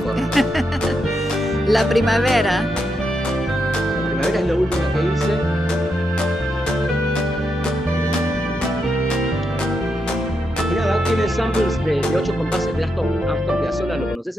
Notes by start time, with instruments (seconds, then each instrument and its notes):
Already playing: tonewheel organ F3 A3 D4 A4
0.05 fingered electric bass A1, saxophone section D4 F4 A4
0.33 upright piano A3 D4 F4 D5, clap
0.54 fingered electric bass F1
0.82 fingered electric bass F#1, upright piano A3 D4 F4 C5, clap
1.03 fingered electric bass G1, upright piano G2, tonewheel organ G3 A#3 D4 A4, saxophone section D4 G4 A#4
1.09 tonewheel organ A#4
1.30 upright piano A#3 D4 G4 D5, saxophone section A#3 D4 G4, clap
1.52 fingered electric bass D2
1.79 upright piano A#3 D4 G4 D5, saxophone section A4, clap
2.00 fingered electric bass G1, upright piano G2, tonewheel organ F3 B3 D4 G4, saxophone section D4 F4 B4
2.28 upright piano G3 D4 F4 B4, clap
2.49 fingered electric bass A1, saxophone section F4 B4 D5
2.77 fingered electric bass B1, upright piano G3 D4 F4 B4, clap
2.98 fingered electric bass C2, upright piano C3, tonewheel organ E3 G3 C4 G4, saxophone section G4 D5
3.26 upright piano G3 C4 E4 C5, clap
3.47 fingered electric bass G1, saxophone section E4 G4 C5
3.75 upright piano G3 C4 E4 A4, clap
3.95 fingered electric bass A1, upright piano A2, tonewheel organ F3 A3 C#4 G4
4.23 upright piano G3 C#4 F4 A4, clap
4.45 fingered electric bass C2
4.71 fingered electric bass C#2, upright piano G3 C#4 F4 C5, saxophone section G4, clap
4.93 fingered electric bass D2, upright piano D3, tonewheel organ A3 D4 F4 A4, saxophone section D4 F4 A4
5.21 upright piano A3 D4 F4 D5, clap
5.42 fingered electric bass E2, saxophone section F4 A4 C5
5.70 upright piano A3 D4 F4 D5, clap
5.90 fingered electric bass F2, saxophone section F4 A4 C5
6.18 upright piano A3 D4 F4 D5, clap
6.40 fingered electric bass C2
6.66 fingered electric bass C#2, upright piano A3 D4 F4 D5, clap
6.88 fingered electric bass D2, tonewheel organ D3 G3 B3 G4, upright piano D3, saxophone section D4 G4 B4
7.16 upright piano B3 D4 G4 D5, clap
7.37 fingered electric bass D2, saxophone section G4 B4 D5
7.64 upright piano B3 D4 G4 A4, clap
7.85 fingered electric bass E2, saxophone section G4 B4 D5
8.13 upright piano B3 D4 G4 D5, clap
8.34 fingered electric bass A#1
8.62 fingered electric bass B1, upright piano B3 D4 G4 E5, saxophone section A4, clap
8.83 fingered electric bass C2, upright piano C3, tonewheel organ E3 A#3 C4 G4, saxophone section E4 G4 A#4
9.10 upright piano A#3 E4 G4 C5, clap
9.32 fingered electric bass G1, saxophone section D5
9.59 upright piano A#3 E4 G4 A#4, saxophone section C5, clap
9.81 fingered electric bass A#1, saxophone section A#3 E4 G4
10.08 upright piano A#3 E4 G4 C5, clap
10.29 fingered electric bass D#1
10.57 fingered electric bass E1, upright piano A#3 E4 G4 A#4, saxophone section C4 F4 A4, clap
10.78 fingered electric bass F1, tonewheel organ F3 A3 C4 A4
11.06 upright piano A3 C4 F4 C5, clap
11.27 fingered electric bass C2
11.55 upright piano A3 C4 F4 C5, tonewheel organ A5, clap
11.76 fingered electric bass G1, tonewheel organ G5
12.03 upright piano A3 C4 F4 G4, tonewheel organ F5, clap
12.25 fingered electric bass A1, tonewheel organ C5
12.52 upright piano A3 C4 F4 C5, clap
12.73 fingered electric bass F1, tonewheel organ F3 A3 E4 G4
13.01 upright piano G3 E4 F4 A4
13.22 fingered electric bass G1, grand piano C5
13.49 upright piano G3 E4 F4 G4, grand piano D5
13.72 fingered electric bass A#1, upright piano A#2, tonewheel organ F3 A#3 D4 G#4
13.99 upright piano G#3 D4 F4 A#4